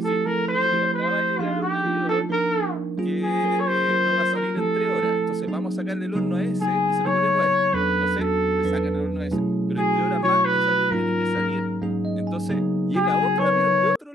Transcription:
Already playing: F3 A3 C4 E4 G4
0.04 A4
0.26 F3 A3 C4 E4 A4 A#4
0.48 C5
0.72 F3 A3 C4 E4 G4
0.94 C5
1.39 F3 A#3 D4 D#4 F4 G4
1.63 G4
1.84 F3 A#3 D4 D#4 F4
2.09 A4
2.29 F3 A#3 D4 D#4 A#4
2.98 F#3 A#3 C#4 F4 G#4
3.23 G#4
3.43 F#3 A#3 C#4 F4 A#4
3.60 C#5
3.67 C5
3.88 F#3 A#3 C#4 F4 A#4
4.35 A#4
4.56 F3 A3 C4 E4 G4 A4
5.02 F3 A3 C4 E4 A4
5.47 F#3 A#3 C4 D#4 G#4
6.15 C#3 F#3 A#3 B3 D#4 G#4
6.60 C#3 F#3 A#3 B3 D#4 G#4
7.05 C#3 F#3 A#3 B3 D#4 G#4 C#5
7.73 E2 F#3 B3 C#4 D4 A4 B4
8.18 E2 F#3 B3 C#4 D4 F#4 A4
8.63 E2 F#3 B3 C#4 D4 B4
9.31 B2 F#3 A3 C#4 E4 G#4
9.77 B2 F#3 A3 C#4 E4 F#4 G#4
10.23 B2 F#3 A3 C#4 E4 F#4 C#5
10.45 B4
10.91 G#2 F#3 A#3 C#4 D#4 F4 A#4
11.36 G#2 F#3 A#3 C#4 D#4 G#4
11.81 G#2 F#3 A#3 C#4 D#4 G#4
12.05 D#5
12.27 G#5
12.49 C#3 F#3 A#3 B3 D#4 G#4
12.94 C#3 F#3 A#3 B3 D#4 F#4 G#4
13.39 C#3 F#3 B3 D#4 A#4 B4 C#5

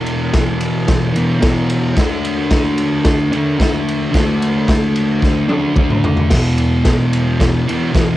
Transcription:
Already playing: E2 B2 E3
0.06 ride
0.33 kick, snare, ride
0.61 ride
0.88 kick, snare, ride
1.13 B2 E3, ride
1.18 E2
1.40 E2 B2, kick, snare, ride
1.45 E3
1.70 ride
1.96 D3 A3, kick, snare, ride
2.01 D4
2.25 ride
2.51 kick, snare, ride
2.78 ride
3.05 kick, snare, ride
3.31 A3 D4, ride
3.36 D3
3.59 D3 A3, kick, snare, ride
3.63 D4
3.88 ride
4.12 D3 A3, kick, snare, ride
4.16 D4
4.42 ride
4.68 kick, snare, ride
4.96 ride
5.22 kick, snare
5.48 A3 D4, high tom
5.54 D3
5.74 D3 A3, kick, mid tom
5.80 D4
5.90 mid tom
6.04 floor tom
6.17 floor tom
6.30 E2, kick, snare, crash
6.35 B2 E3
6.58 ride
6.85 kick, snare, ride
7.13 ride
7.40 kick, snare, ride
7.67 B2 E3, ride
7.72 E2
7.92 E2 B2, kick, snare, ride
7.97 E3

